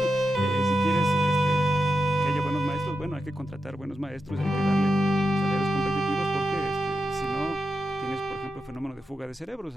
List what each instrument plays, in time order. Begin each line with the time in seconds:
Already playing: harp C3 G3 E4 G4, fiddle C5
0.35 harp G2, fiddle B4
0.95 harp D3
1.56 harp B3
2.20 harp D4
4.29 harp G2
4.36 harp D3
4.43 harp G3, fiddle G4
4.52 harp B3
4.59 harp D4